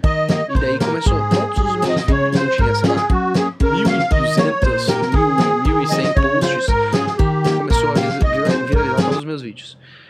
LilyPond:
<<
  \new Staff \with { instrumentName = "Accordion" } { \time 2/4 \key aes \major \tempo 4 = 117 ees''8 ees''16. des''32 c''8 bes'8 | aes'4 aes'8 ees''8 | \key des \major des''8 c''8 bes'8 aes'8 | ges'8 aes'8 bes'8 f''8 |
ees''8 des''8 c''8 bes'8 | aes'4 aes'8 ees''8 | des''8 c''8 bes'8 aes'8 | g'4 bes'8 f''8 |
ees''8 c''8 bes'8 aes'8 | }
  \new Staff \with { instrumentName = "Steel-string acoustic guitar" } { \time 2/4 \key aes \major << { r8 <bes ees' g'>8 r8 <bes ees' g'>8 | r8 <c' ees' aes'>8 r8 <c' ees' aes'>8 | \key des \major r8 <des' f' aes'>8 r8 <des' f' aes'>8 | r8 <bes des' ges'>8 r8 <bes des' ges'>8 |
r8 <bes ees' g'>8 r8 <bes ees' g'>8 | r8 <c' ees' aes'>8 r8 <c' ees' aes'>8 | r8 <des' f' aes'>8 r8 <des' f' aes'>8 | r8 <bes ees' g'>8 r8 <bes ees' g'>8 |
r8 <c' ees' aes'>8 r8 <c' ees' aes'>8 | } \\ { ees4 bes,4 | aes,4 aes,4 | des4 aes,4 | ges,4 des4 |
ees4 bes,4 | ees4 ees4 | des4 aes,4 | ees4 bes,4 |
aes,4 aes,4 | } >> }
  \new DrumStaff \with { instrumentName = "Drums" } \drummode { \time 2/4 bd8 sn8 bd8 sn8 | bd8 sn8 bd8 sn16 sn16 | bd8 sn8 bd8 sn16 sn16 | bd8 sn8 bd8 sn16 sn16 |
bd8 sn8 bd8 sn16 sn16 | bd8 sn8 bd8 sn16 sn16 | bd8 sn8 bd8 sn16 sn16 | bd8 sn8 bd8 sn16 sn16 |
bd8 sn8 bd8 sn16 sn16 | }
>>